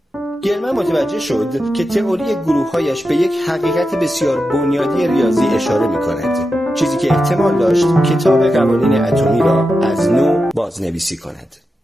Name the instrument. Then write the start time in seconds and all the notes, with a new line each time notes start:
grand piano
0.14 D4
0.43 G4
0.72 F4
0.86 E4
1.01 D4
1.30 C4
1.60 A#3
1.90 A3
2.19 C#4
2.48 E4
2.77 G4
3.05 F4
3.63 E4 A4
3.92 D5
4.21 C5
4.36 B4
4.50 A4
4.79 D4 G4
4.94 C4
5.08 B3 F4
5.22 A3
5.37 G#3 E4
5.51 C4
5.66 D4 G#4
5.80 E4
5.94 D4 B4
6.23 B3 D5
6.52 C4 C5
6.66 D4
6.81 E4
6.95 F4
7.10 D3 D4 F5
7.38 G3 E4
7.53 F4
7.68 F3
7.82 E3
7.96 D3
8.25 C3 G4 E5
8.40 D5
8.54 A#2 C5
8.68 A#4
8.83 A2 A4
8.97 D5
9.12 C#3 E5
9.26 F5
9.40 E3 G4 E5
9.69 G3 F4 C#5
9.84 E4
9.98 F3 D4 D5
10.14 E5
10.28 F5
10.43 G5